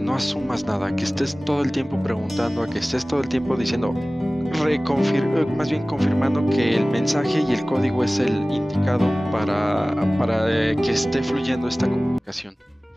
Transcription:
Already playing: G2 D3 G3 D4
0.13 D4
0.40 B3
0.64 G2
0.89 F#2
1.15 D3
1.41 D4
1.67 A3
1.91 F#2
2.16 B3
2.30 D4
2.43 A3
2.68 E2
2.93 E3
3.19 B3
3.45 G3
3.69 B2
3.95 B3
4.20 G3
4.45 B3
4.70 E2
4.96 C3 E3 G3 D4 E4
5.23 D4
5.47 B2
5.73 A2
5.97 G2 D3 B3 D4 G4
6.24 D4
6.47 D3 G4
6.73 C3 E3 G3 D4 E4
6.98 D4
7.24 E3 F#4
7.49 D4
7.74 G2 G4
8.00 D4
8.24 D3 G4
8.49 D4
8.74 G2 B3
8.98 F#2 D3 A3 D4 F#4
9.25 D4
9.50 D3 F#4
9.77 D4
10.01 F#2 A3
10.52 D3
10.77 E2 G4
11.04 B3
11.28 E3 G4
11.54 B3
11.79 B2 G3

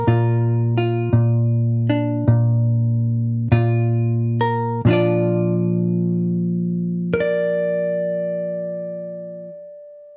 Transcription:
Already playing: F3 A#4
0.07 A#2 F4
0.78 F4
1.13 A#2
1.90 D4
2.28 A#2
3.52 A#2 F4
4.41 A#4
4.85 A#2 F3 D4
4.90 F4 D5
7.14 A#4
7.20 D5

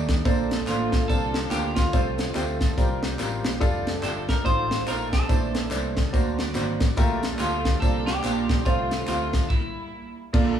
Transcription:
Already playing: D#2 D#3 A3 D4 G4 D5
0.09 kick, snare, closed hi-hat, tambourine
0.25 A#1 A#2 D3 A3 A#3 C4 D4 A4 C5, kick, closed hi-hat, tambourine
0.51 snare, closed hi-hat, tambourine
0.67 A1 A3 A#3 D4 F4 A4 C5, clap, closed hi-hat, tambourine
0.92 kick, snare, closed hi-hat, tambourine
1.08 C2 C3 D3 A#3 C4 D4 F4 A4 C5, kick, closed hi-hat, tambourine
1.34 snare, closed hi-hat, tambourine
1.50 D2 A#3 D4 F4 G4 A#4, clap, closed hi-hat, tambourine
1.75 A3 C4 F4, kick, snare, closed hi-hat, tambourine
1.93 C2 C3 F3 A3 C4 F4 G#4 C5, kick, closed hi-hat, tambourine
2.00 A4
2.18 snare, closed hi-hat, tambourine
2.35 D2 A3 C4 F4 G4, clap, closed hi-hat, tambourine
2.61 kick, snare, closed hi-hat, tambourine
2.77 C2 C3 F3 G3 A#3 C4 F4 G4 A#4, kick, closed hi-hat, tambourine
3.03 snare, closed hi-hat, tambourine
3.19 A1 G3 C4 F4 A#4 C5, clap, closed hi-hat, tambourine
3.44 A#1, snare, closed hi-hat, tambourine
3.60 F1 F3 G3 A3 D4 F4 G4 A4, kick, closed hi-hat, tambourine
3.87 snare, closed hi-hat, tambourine
4.03 G1 G3 D4 F4 G4 A4, clap, closed hi-hat, tambourine
4.29 A#4, kick, snare, closed hi-hat, tambourine
4.45 A1 A2 F3 A3 C4 D#4 F4 G#4 C5, kick, closed hi-hat, tambourine
4.52 A4
4.71 snare, closed hi-hat, tambourine
4.87 A#1 A3 D#4 F4 A#4 C5, clap, closed hi-hat, tambourine
5.12 C4 D4 A4, kick, snare, closed hi-hat, tambourine
5.29 A#1 A#2 E3 A3 C4 D4 E4 A4 C5, kick, closed hi-hat, tambourine
5.55 snare, closed hi-hat, tambourine
5.71 C2 A3 D4 E4 C5, clap, closed hi-hat, tambourine
5.97 kick, snare, closed hi-hat, tambourine
6.13 D2 D3 F#3 A#3 C4 D4 F#4 A#4 C5, kick, closed hi-hat, tambourine
6.38 F#4 D5, snare, closed hi-hat, tambourine
6.55 G#1 A#3 D4 F#4 A#4 C5 F#5, clap, closed hi-hat, tambourine
6.80 A1 F#4 D5, kick, snare, closed hi-hat, tambourine
6.97 A#1 A#2 G3 A3 F4 G4 A4 A#4, kick, closed hi-hat, tambourine
7.03 A3
7.23 snare, closed hi-hat, tambourine
7.39 D2 A3 D4 F4 G4 A4, clap, closed hi-hat, tambourine
7.65 kick, snare, closed hi-hat, tambourine
7.80 C2 C3 F3 A#3 C4 D4 F4 A4 A#4 C5, kick, closed hi-hat, tambourine
8.06 A#3 D4 G4, snare, closed hi-hat, tambourine
8.24 A#1 A#3 D4 F4 C5, clap, closed hi-hat, tambourine
8.49 B1, kick, snare, closed hi-hat, tambourine
8.65 C2 C3 F3 A3 C4 F4 A4 C5, kick, closed hi-hat, tambourine
8.91 snare, closed hi-hat, tambourine
9.07 D2 A3 C4 F4 G4, clap, closed hi-hat, tambourine
9.33 kick, snare, closed hi-hat, tambourine
9.49 G3 A#3 E4, kick, crash
10.33 A#1 A#2 F3 A3 A#3 D4 F4 A4 D5, kick, crash

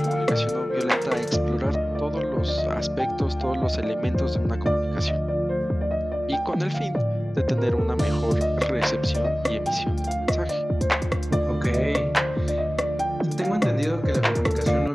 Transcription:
Already playing: D3 F3 A3 F4 A4 D5
0.04 F5, closed hi-hat
0.11 closed hi-hat
0.28 A2 D5, cross-stick, closed hi-hat
0.49 closed hi-hat
0.70 C5
0.81 closed hi-hat
0.91 A#4 C5, clap
1.02 closed hi-hat
1.12 A4 D5, cross-stick, closed hi-hat
1.17 closed hi-hat
1.23 closed hi-hat
1.28 D3, closed hi-hat
1.32 D2 D3 F3 A3 F4 D5
1.64 D2
1.74 D#5
1.95 D5
2.16 C2 C5
2.36 D2
2.48 D5
2.58 D#5
2.78 D5
2.99 A2 G5
3.10 D2
3.20 D2
3.41 F5
3.62 D2 D#5
3.82 D5
4.03 D2
4.14 D2 C5
4.35 D2
4.45 D2
4.64 D2 D3 A3 F4 D5
4.98 D2
5.08 D#5
5.28 D5
5.49 C5
5.70 D2
5.81 D5
5.91 D#5
6.12 D5
6.32 G5
6.53 D3
6.74 F5
6.95 A2 D5
7.37 D2 C5
7.48 A2
7.57 A#4
7.69 D2
7.78 D2 A4
7.97 D2 D3 F3 A3 F4 D5, closed hi-hat, crash
8.31 D2, closed hi-hat
8.41 D#5, closed hi-hat
8.62 D5, cross-stick, closed hi-hat
8.82 C2 C5, clap, closed hi-hat
9.03 D2
9.14 D5, closed hi-hat
9.24 D#5
9.45 D5, cross-stick, closed hi-hat
9.66 A2 G5, closed hi-hat
9.77 D2
9.87 D2
9.98 closed hi-hat
10.04 F5, closed hi-hat
10.11 closed hi-hat
10.28 D2 D#5, cross-stick, closed hi-hat
10.49 D5, closed hi-hat
10.70 D2
10.81 D2 C5, closed hi-hat
10.91 clap
11.02 D2, closed hi-hat
11.12 D2, cross-stick, closed hi-hat
11.23 closed hi-hat
11.31 D2 D3 A3 F4 D5, closed hi-hat
11.64 D2, closed hi-hat
11.74 D#5, closed hi-hat
11.95 D5, cross-stick, closed hi-hat
12.16 C5, clap, closed hi-hat
12.37 D2
12.48 D5, closed hi-hat
12.58 D#5
12.78 D5, cross-stick, closed hi-hat
12.99 G5, closed hi-hat
13.20 D3
13.31 closed hi-hat
13.38 F5, closed hi-hat
13.45 closed hi-hat
13.62 A2 D5, cross-stick, closed hi-hat
13.83 closed hi-hat
14.03 D2 C5
14.14 A2, closed hi-hat
14.24 A#4, clap
14.35 D2, closed hi-hat
14.45 D2 A4, cross-stick, closed hi-hat
14.51 closed hi-hat
14.56 closed hi-hat
14.61 D3, closed hi-hat
14.65 D2 A3 F4 D5 F5, closed hi-hat

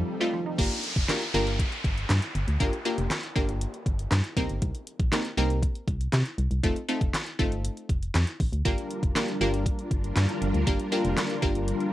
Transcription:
Already playing: F3 C4 D#4 A4, swell
0.20 A3 C4 D#4 F4
0.33 F3
0.46 D#4
0.58 G1 A#3 D4 F4 G4 A#4, kick, closed hi-hat, crash, downlifter
0.71 closed hi-hat
0.84 closed hi-hat
0.96 F1, kick, closed hi-hat
1.08 A#3 D4 F4 G4 A#4, snare, clap, closed hi-hat
1.21 closed hi-hat
1.34 G1 A#3 D4 F4 G4 A#4, closed hi-hat
1.47 closed hi-hat
1.59 kick, closed hi-hat
1.72 closed hi-hat
1.84 G1, kick, closed hi-hat
1.98 closed hi-hat
2.09 G2, snare, clap, closed hi-hat
2.22 closed hi-hat
2.35 G1, closed hi-hat
2.48 D2, closed hi-hat
2.60 G1 A#3 D4 F4 G4 A#4, kick, closed hi-hat
2.73 closed hi-hat
2.85 A#3 D4 F4 G4 A#4, closed hi-hat
2.98 F1, closed hi-hat
3.10 snare, clap, closed hi-hat
3.23 closed hi-hat
3.36 G1 A#3 D4 F4 G4 A#4, kick, closed hi-hat
3.49 closed hi-hat
3.61 closed hi-hat
3.74 closed hi-hat
3.86 G1, kick, closed hi-hat
3.99 closed hi-hat
4.11 G2, snare, clap, closed hi-hat
4.24 closed hi-hat
4.36 C2 A#3 C4 D#4 G4 A#4, kick, closed hi-hat
4.49 G1, closed hi-hat
4.62 C2, kick, closed hi-hat
4.75 closed hi-hat
4.87 closed hi-hat
4.99 A#1, kick, closed hi-hat
5.12 A#3 C4 D#4 G4 A#4, snare, clap, closed hi-hat
5.25 closed hi-hat
5.37 C2 A#3 C4 D#4 G4 A#4, closed hi-hat
5.50 closed hi-hat
5.63 kick, closed hi-hat
5.75 closed hi-hat
5.88 C2, kick, closed hi-hat
6.01 closed hi-hat
6.12 C3, snare, clap, closed hi-hat
6.25 closed hi-hat
6.38 C2, closed hi-hat
6.51 C2, closed hi-hat
6.63 F1 A3 C4 D#4 F4 A4, kick, closed hi-hat
6.76 closed hi-hat
6.88 A3 C4 D#4 F4 A4, closed hi-hat
7.01 F1, kick, closed hi-hat
7.14 snare, clap, closed hi-hat
7.27 closed hi-hat
7.39 G1 A3 C4 D#4 F4 A4, kick, closed hi-hat
7.52 closed hi-hat
7.65 closed hi-hat
7.77 closed hi-hat
7.89 F1, kick, closed hi-hat
8.03 closed hi-hat
8.14 F2, snare, clap, closed hi-hat
8.27 closed hi-hat
8.40 A1, kick, open hi-hat
8.53 D2, closed hi-hat
8.65 G1 G3 A#3 D4 F4 G4 A#4, kick, closed hi-hat
8.78 closed hi-hat
8.91 closed hi-hat
9.03 F1, kick, closed hi-hat
9.15 A#3 D4 F4 G4 A#4, snare, clap, closed hi-hat
9.28 closed hi-hat
9.41 G1 A#3 D4 F4 G4 A#4, closed hi-hat
9.54 closed hi-hat
9.66 kick, closed hi-hat
9.79 closed hi-hat
9.91 G1, kick, closed hi-hat
10.04 closed hi-hat
10.16 G2, snare, clap, closed hi-hat
10.29 closed hi-hat
10.42 G1, closed hi-hat
10.54 D2, closed hi-hat
10.67 G1 A#3 D4 F4 G4 A#4, kick, closed hi-hat
10.80 closed hi-hat
10.92 A#3 D4 F4 G4 A#4, closed hi-hat
11.05 F1, closed hi-hat
11.17 snare, clap, closed hi-hat
11.30 closed hi-hat
11.42 G1 A#3 D4 F4 G4 A#4, kick, closed hi-hat
11.55 closed hi-hat
11.68 closed hi-hat
11.80 closed hi-hat

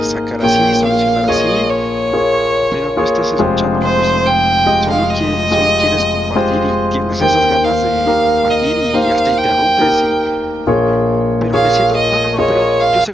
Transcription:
Already playing: G#1 G#2 A#3 D#4 G#4 A#4 C5
0.42 A#1 A#2 A#3 F4 G#4 C#5 G5
0.85 F5
1.28 A#3 F4 G#4 C#5 D#5
1.70 C#5
2.13 A#3 F4 G#4 C#5
2.96 A#3 F4 G#4 C#5
3.39 F1 F2 G#3 F4 G4 C5
3.83 C5
4.27 G5
4.66 G#3 F4 G4 D#5
4.90 F5
5.11 D#5
5.51 G#3 F4 G4 D#5
6.35 G#3 F4 G4 C5
7.21 D#2 D#3 A#3 D#4 G4 C5 G5
7.65 F5
8.06 A#3 D#4 G4 A#4
8.51 D#5
8.93 A#3 D#4 G4 C5 F5
9.38 G5
9.79 A#3 D#4 G4 A#4
10.67 A#1 A#2 A#3 F4 G#4 C#5
11.53 A#3 F4 G#4 C#5 F5
11.97 D#5
12.38 A#3 F4 G#4 C#5 D#5
12.81 F5

